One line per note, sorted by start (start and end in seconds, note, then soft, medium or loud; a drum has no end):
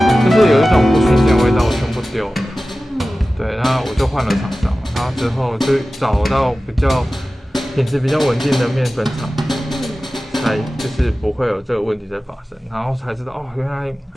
0.07 0.39 B2 loud
0.07 0.57 A3 medium
0.07 0.57 B3 medium
0.07 0.57 D4 medium
0.07 0.57 F#4 medium
0.07 0.29 F#5 medium
0.07 hi-hat pedal medium
0.07 ride medium
0.19 snare soft
0.29 0.60 E5 loud
0.29 snare soft
0.29 ride medium
0.39 0.71 A2 medium
0.39 ride medium
0.63 1.03 F#5 loud
0.71 1.04 D2 medium
0.71 1.03 A3 medium
0.71 1.03 C4 medium
0.71 1.04 E4 medium
0.71 1.05 F#4 medium
0.71 ride medium
0.94 snare soft
1.05 1.36 C2 medium
1.05 1.54 A3 medium
1.05 1.54 C4 medium
1.05 1.55 E4 medium
1.05 1.55 F#4 medium
1.05 hi-hat pedal medium
1.16 snare medium
1.27 snare loud
1.37 1.57 A1 medium
1.37 snare medium
1.37 hi-hat pedal medium
1.59 muted upright bass stroke soft
1.59 kick medium
1.59 crash medium
1.70 snare medium
1.91 snare soft
2.03 snare soft
2.03 hi-hat pedal medium
2.36 high tom loud
2.56 snare soft
2.68 snare soft
3.00 floor tom loud
3.00 hi-hat pedal medium
3.21 kick medium
3.64 snare loud
3.85 snare medium
3.97 kick medium
3.97 hi-hat pedal medium
4.19 snare soft
4.30 high tom loud
4.51 snare medium
4.63 kick medium
4.85 snare soft
4.96 floor tom loud
4.96 hi-hat pedal medium
5.17 snare soft
5.60 snare loud
5.92 hi-hat pedal medium
6.13 kick medium
6.25 high tom loud
6.78 kick medium
6.90 floor tom loud
6.90 hi-hat pedal medium
7.12 snare soft
7.55 snare loud
7.86 hi-hat pedal medium
8.08 snare medium
8.20 snare loud
8.40 snare loud
8.52 snare loud
8.85 hi-hat pedal medium
9.05 mid tom loud
9.17 snare soft
9.38 mid tom loud
9.49 snare loud
9.70 snare soft
9.82 snare soft
9.82 hi-hat pedal medium
10.03 snare soft
10.14 snare soft
10.34 snare loud
10.46 mid tom loud
10.66 mid tom soft
10.79 snare medium
10.79 hi-hat pedal medium
10.99 kick medium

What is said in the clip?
就是有一种不新鲜的味道，我全部丢了。嗯，对，然后我就换了厂商，然后之后就找到比较品质比较稳定的面粉厂，嗯，才就是不会有这个问题在发生，然后才知道哦，原来